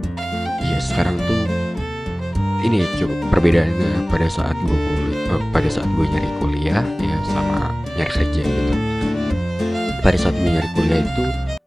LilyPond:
<<
  \new Staff \with { instrumentName = "Fiddle" } { \time 4/4 \key g \minor \tempo 4 = 207 r8 f''4 g''8 f''4 f''4 | d''4 c''4 a'4. c''8 | bes'4. d''4 c''8 bes'8 c''8~ | c''8 c''4. bes'4 r8 bes'8 |
a'4. c''4 bes'8 a'8 c''8 | bes'2.~ bes'8 r8 | bes'2. d''4~ | d''4 c''4 a'4. d''8 |
c''4. f''4 ees''8 d''8 ees''8 | f''8 a''8 a''8 f''8 f''4. ees''8 | }
  \new Staff \with { instrumentName = "Steel-string acoustic guitar" } { \time 4/4 \key g \minor << { r4 <f a c' f'>8 <c' f'>8 r4 <f a c' f'>8 <c' f'>8 | r4 <f a c' f'>4 r2 | r4 <g bes d' g'>4 r4 <g bes d' g'>8 <d' g'>8 | r4 <g bes d' g'>8 <d' g'>8 r2 |
r4 <d a d' fis'>4 r4 <d a d' fis'>4 | r4 <g bes d' g'>4 r4 <g bes d' g'>8 <d' g'>8 | r4 <g bes d' g'>4 r2 | r4 <d a d' fis'>4 r4 <d a d' fis'>4 |
r4 <f a c' f'>4 r4 <f a c' f'>4 | r4 <f a c' f'>4 r2 | } \\ { f,2 c2 | f,2 c4 f,4 | g,2 d2 | g,2 bes,4 c4 |
d2 a,2 | g,2 d2 | g,2 bes,4 c4 | d2 a,2 |
f,2 c2 | f,2 c4 f,4 | } >> }
  \new Staff \with { instrumentName = "Upright bass" } { \clef bass \time 4/4 \key g \minor f,2 c,2 | f,2 ees,4 f,4 | g,2 d,2 | g,2 f,4 ees,4 |
d,2 a,,2 | g,,2 d,2 | g,,2 d,2 | d,4 c,4 d,4 ees,4 |
f,2 c,2 | f,2 c,2 | }
>>